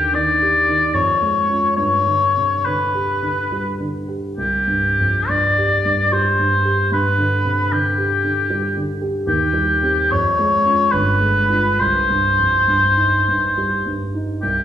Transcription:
0.00 0.90 D#2 soft
0.00 0.14 D3 soft
0.00 0.14 D#3 soft
0.00 0.16 G4 medium
0.14 0.57 D#3 soft
0.14 0.96 D5 medium
0.42 0.84 G4 soft
0.69 0.95 D#3 soft
0.94 1.74 F2 soft
0.94 1.76 C#5 medium
1.22 1.66 G#3 soft
1.50 1.75 C#4 soft
1.50 1.75 F4 soft
1.77 4.33 G2 soft
1.77 2.67 C#5 medium
2.07 2.53 D3 soft
2.37 2.65 C3 soft
2.65 3.12 D3 soft
2.65 3.94 B4 soft
2.95 3.40 G4 soft
3.22 3.68 D3 soft
3.52 3.97 G3 soft
3.80 4.26 D3 soft
4.08 4.37 G4 soft
4.37 6.89 C2 soft
4.37 5.30 G4 medium
4.67 5.18 G2 soft
4.99 5.30 F2 soft
5.29 5.74 G2 soft
5.29 6.14 D5 medium
5.58 6.01 G4 soft
5.85 6.28 G2 soft
6.12 6.55 G3 soft
6.12 6.92 C5 soft
6.39 6.82 G2 soft
6.65 6.92 G4 soft
6.92 9.22 G2 soft
6.92 7.74 B4 medium
7.18 7.61 D3 soft
7.45 7.72 C3 soft
7.72 8.14 D3 soft
7.72 8.89 G4 medium
7.98 8.40 G4 soft
8.24 8.65 D3 soft
8.50 8.91 G3 soft
8.77 9.17 D3 soft
9.01 9.27 G4 soft
9.27 10.09 D#2 soft
9.27 10.13 G4 medium
9.53 10.00 G3 soft
9.83 10.08 C4 soft
9.83 10.09 G4 soft
10.12 10.90 F2 soft
10.12 10.93 C#5 medium
10.39 10.81 G#3 soft
10.65 10.90 C#4 soft
10.65 10.90 F4 soft
10.92 11.77 G1 soft
10.92 11.81 B4 medium
11.21 11.67 G#3 soft
11.50 11.76 D4 soft
11.50 11.76 F4 soft
11.79 14.38 C2 soft
11.79 14.00 C5 medium
12.10 12.56 G2 soft
12.39 12.67 F2 soft
12.68 13.15 G2 soft
12.97 13.45 D#4 soft
13.28 13.74 G2 soft
13.58 14.03 G3 soft
13.86 14.31 G2 soft
14.14 14.42 D#4 soft
14.42 14.64 C2 soft
14.42 14.64 G4 medium

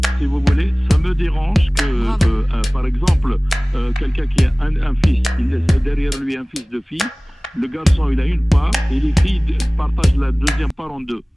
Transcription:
0.00 0.44 B1 loud
0.00 closed hi-hat medium
0.04 finger snap loud
0.47 0.89 B1 medium
0.47 kick loud
0.91 1.53 F#1 loud
0.91 kick loud
0.91 closed hi-hat medium
1.56 2.19 F#1 loud
1.56 kick medium
1.77 finger snap medium
1.77 closed hi-hat medium
2.21 3.05 F#1 loud
2.21 kick medium
2.21 closed hi-hat medium
2.64 closed hi-hat medium
3.08 4.34 F#1 loud
3.08 kick medium
3.08 closed hi-hat medium
3.51 finger snap loud
3.51 closed hi-hat medium
4.38 5.01 E1 loud
4.38 kick loud
4.38 closed hi-hat medium
5.04 5.48 B1 loud
5.04 kick medium
5.25 finger snap loud
5.25 closed hi-hat medium
5.47 5.68 E2 medium
5.69 6.11 E1 loud
5.69 kick medium
5.69 closed hi-hat medium
6.12 closed hi-hat medium
6.56 closed hi-hat medium
7.00 finger snap loud
7.00 closed hi-hat medium
7.86 8.49 A1 loud
7.86 kick loud
7.86 closed hi-hat medium
8.52 9.14 A1 loud
8.52 kick medium
8.73 finger snap loud
8.73 closed hi-hat medium
9.17 10.00 A1 loud
9.17 kick medium
9.17 closed hi-hat medium
9.60 closed hi-hat medium
10.04 10.70 A1 medium
10.04 kick medium
10.04 closed hi-hat medium
10.47 finger snap loud
10.47 closed hi-hat medium

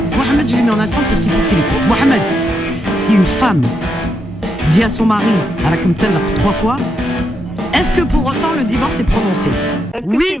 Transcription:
0.00 0.10 E3 medium
0.12 0.32 A2 medium
0.12 0.32 E3 loud
0.12 0.33 A3 loud
0.12 kick medium
0.12 open hi-hat loud
0.34 0.49 A2 medium
0.34 0.49 E3 medium
0.34 kick medium
0.34 open hi-hat medium
0.52 snare loud
0.52 open hi-hat medium
0.72 0.88 A2 medium
0.72 0.88 E3 medium
0.72 open hi-hat medium
0.91 1.10 C3 loud
0.91 1.10 G3 loud
0.91 1.12 C4 loud
0.91 kick loud
0.91 open hi-hat medium
1.11 1.27 A2 medium
1.11 1.27 E3 medium
1.11 open hi-hat medium
1.22 snare soft
1.29 1.48 A2 medium
1.29 1.49 E3 medium
1.29 1.48 A3 loud
1.29 snare loud
1.29 open hi-hat medium
1.49 1.68 D3 medium
1.49 1.69 A3 medium
1.49 1.68 D4 medium
1.49 kick medium
1.49 open hi-hat medium
1.68 1.88 C3 medium
1.68 1.88 G3 medium
1.68 1.88 C4 loud
1.68 kick loud
1.68 open hi-hat medium
1.89 2.08 A2 medium
1.89 2.08 E3 loud
1.89 2.08 A3 loud
1.89 kick medium
1.89 open hi-hat medium
2.08 2.27 G3 medium
2.08 2.28 D4 loud
2.08 2.28 G4 loud
2.08 snare loud
2.08 open hi-hat medium
2.28 2.47 E3 loud
2.28 2.47 B3 loud
2.28 2.48 E4 loud
2.28 open hi-hat medium
2.48 2.67 E2 medium
2.48 2.66 B2 medium
2.48 2.67 E3 medium
2.48 kick loud
2.48 open hi-hat medium
2.67 2.83 E2 medium
2.67 2.83 B2 medium
2.84 3.24 G2 medium
2.84 3.22 D3 medium
2.84 3.24 G3 medium
2.84 snare loud
2.84 open hi-hat medium
3.23 3.42 D3 medium
3.23 3.44 A3 medium
3.23 3.44 D4 loud
3.23 kick loud
3.23 open hi-hat medium
3.42 3.60 E2 medium
3.42 3.59 B2 medium
3.63 3.80 E2 medium
3.63 3.80 B2 medium
3.63 snare loud
3.63 open hi-hat medium
3.81 4.01 E2 medium
3.81 4.01 B2 medium
3.81 4.02 E3 loud
3.81 kick medium
4.02 4.19 E2 medium
4.02 4.19 B2 medium
4.02 kick medium
4.02 open hi-hat medium
4.42 snare loud
4.42 open hi-hat soft
4.60 4.80 B2 medium
4.60 4.81 F#3 medium
4.60 4.81 B3 medium
4.60 kick loud
4.81 4.97 E2 medium
4.81 4.97 B2 medium
4.81 kick medium
4.81 open hi-hat medium
4.99 5.16 E2 medium
4.99 5.16 B2 medium
5.19 5.39 G2 medium
5.19 5.40 D3 medium
5.19 5.40 G3 medium
5.19 snare loud
5.19 open hi-hat medium
5.41 5.57 E2 medium
5.41 5.57 B2 medium
5.58 5.78 E2 medium
5.58 5.78 B2 medium
5.58 5.80 E3 medium
5.58 kick loud
5.58 open hi-hat medium
5.79 5.95 E2 medium
5.79 5.95 B2 medium
5.99 6.38 G2 medium
5.99 6.38 D3 medium
5.99 6.39 G3 medium
5.99 snare loud
5.99 open hi-hat medium
6.39 6.58 D3 medium
6.39 6.58 A3 medium
6.39 6.59 D4 medium
6.39 kick loud
6.39 open hi-hat medium
6.59 6.75 E2 medium
6.59 6.75 B2 medium
6.78 6.94 E2 medium
6.78 6.94 B2 medium
6.78 snare loud
6.78 open hi-hat medium
6.98 7.16 E2 medium
6.98 7.17 B2 medium
6.98 7.18 E3 medium
6.98 kick loud
7.17 7.33 E2 medium
7.17 7.34 B2 medium
7.17 kick medium
7.17 open hi-hat medium
7.58 snare loud
7.58 open hi-hat soft
7.75 7.93 B2 medium
7.75 7.95 F#3 medium
7.75 7.96 B3 medium
7.75 kick loud
7.94 8.11 E2 medium
7.94 8.11 B2 medium
7.94 kick medium
7.94 open hi-hat medium
8.14 8.31 E2 medium
8.14 8.31 B2 medium
8.33 8.53 G2 medium
8.33 8.54 D3 medium
8.33 8.54 G3 medium
8.33 snare loud
8.33 open hi-hat medium
8.55 8.71 E2 medium
8.55 8.71 B2 medium
8.74 8.91 E2 loud
8.74 8.91 B2 medium
8.74 8.94 E3 medium
8.74 kick loud
8.74 open hi-hat soft
8.92 9.09 E2 medium
8.92 9.09 B2 medium
9.11 9.51 G2 medium
9.11 9.50 D3 medium
9.11 9.52 G3 loud
9.11 snare loud
9.11 open hi-hat medium
9.52 9.71 D3 medium
9.52 9.72 A3 medium
9.52 9.72 D4 loud
9.52 kick loud
9.52 open hi-hat medium
9.71 9.88 E2 medium
9.71 9.88 B2 medium

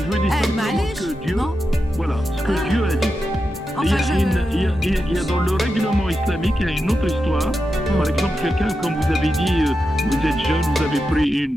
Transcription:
0.00 11.24 D3 medium
0.00 11.24 A3 medium
0.00 11.24 C4 medium
0.00 0.11 D4 medium
0.00 6.89 G4 medium
0.12 0.52 D2 loud
0.12 0.23 C4 loud
0.31 shaker medium
0.43 snare medium
0.43 shaker medium
0.63 0.76 C4 medium
0.63 shaker soft
0.76 0.89 D2 loud
0.76 kick loud
0.95 1.03 D4 medium
0.95 shaker medium
1.09 shaker medium
1.27 1.65 D2 medium
1.27 1.72 A4 medium
1.27 kick loud
1.27 shaker soft
1.41 udu medium
1.60 shaker medium
1.73 2.26 D2 loud
1.73 1.91 D4 medium
1.73 kick loud
1.73 shaker medium
1.93 shaker soft
2.25 2.62 A1 medium
2.25 shaker medium
2.38 2.56 D4 medium
2.38 shaker medium
2.57 2.69 F#4 loud
2.57 shaker soft
2.70 3.10 D2 loud
2.70 2.88 A4 medium
2.90 shaker medium
3.02 3.20 D5 medium
3.02 snare medium
3.02 claves medium
3.02 shaker medium
3.21 3.66 G4 medium
3.21 shaker soft
3.34 3.47 D2 loud
3.34 kick loud
3.34 udu medium
3.55 shaker medium
3.67 3.84 D4 medium
3.67 shaker medium
3.85 4.24 D2 medium
3.85 3.99 D4 medium
3.85 udu medium
3.85 shaker soft
3.99 4.10 C4 medium
3.99 claves medium
4.18 udu loud
4.18 shaker medium
4.31 4.84 D2 loud
4.31 kick loud
4.31 shaker medium
4.51 shaker soft
4.63 udu medium
4.82 5.20 A1 medium
4.82 kick medium
4.82 claves medium
4.82 shaker medium
4.96 5.13 D4 medium
4.96 shaker medium
5.15 5.27 D4 medium
5.15 shaker soft
5.28 5.68 D2 loud
5.28 5.39 C4 loud
5.48 shaker medium
5.60 snare medium
5.60 shaker medium
5.79 5.92 C4 medium
5.79 shaker soft
5.93 6.33 D2 loud
5.93 6.10 A3 medium
5.93 kick loud
6.12 6.19 C4 medium
6.12 shaker medium
6.26 shaker medium
6.44 6.82 D1 medium
6.44 6.56 C5 medium
6.44 kick loud
6.44 shaker soft
6.57 udu medium
6.77 claves medium
6.77 shaker medium
6.89 7.43 D2 loud
6.89 7.07 D4 medium
6.89 11.24 D4 medium
6.89 11.24 G4 medium
6.89 7.55 C5 loud
6.89 kick loud
6.89 closed hi-hat soft
6.89 shaker medium
7.09 closed hi-hat soft
7.09 shaker soft
7.41 7.79 A1 medium
7.41 closed hi-hat soft
7.41 shaker medium
7.53 7.72 D4 medium
7.53 8.18 D5 loud
7.53 closed hi-hat medium
7.53 shaker medium
7.73 7.85 F#4 medium
7.73 shaker soft
7.86 8.27 D2 medium
7.86 8.04 A4 medium
8.05 closed hi-hat soft
8.05 shaker medium
8.18 8.37 D5 medium
8.18 8.83 F#5 loud
8.18 snare medium
8.18 closed hi-hat medium
8.18 claves medium
8.18 shaker medium
8.37 8.81 G4 medium
8.37 closed hi-hat soft
8.37 shaker soft
8.51 8.63 D2 loud
8.51 kick loud
8.51 udu medium
8.70 closed hi-hat soft
8.70 shaker medium
8.83 9.00 D4 medium
8.83 8.94 F#5 loud
8.83 closed hi-hat medium
8.83 shaker medium
8.94 9.49 G5 loud
9.02 9.40 D2 medium
9.02 9.15 D4 medium
9.02 closed hi-hat soft
9.02 udu loud
9.02 shaker soft
9.15 9.26 C4 medium
9.15 claves medium
9.34 closed hi-hat soft
9.34 udu medium
9.34 shaker medium
9.47 10.00 D2 medium
9.47 11.24 A5 loud
9.47 kick loud
9.47 closed hi-hat medium
9.47 shaker medium
9.66 closed hi-hat soft
9.66 shaker soft
9.80 udu medium
9.99 10.37 A1 medium
9.99 closed hi-hat soft
9.99 claves medium
9.99 shaker medium
10.12 10.29 D4 medium
10.12 closed hi-hat medium
10.12 shaker medium
10.31 10.44 D4 medium
10.31 shaker soft
10.44 10.85 D2 loud
10.44 10.55 C4 loud
10.63 closed hi-hat soft
10.63 shaker medium
10.76 snare medium
10.76 closed hi-hat medium
10.76 shaker medium
10.95 11.08 C4 medium
10.95 closed hi-hat soft
10.95 shaker soft
11.09 11.21 D2 loud
11.09 kick loud

